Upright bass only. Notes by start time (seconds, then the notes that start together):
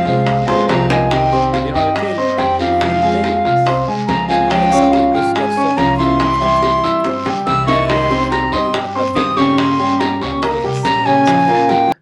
0.05 C2
0.68 C2
1.75 G2
2.38 F2
3.45 C2
3.87 C2
4.08 C#2
5.14 G#1
5.77 C2
6.83 G2
7.25 C#2
7.46 C2
8.52 G2
9.15 G2
10.21 C#2
10.63 C2
10.84 A#1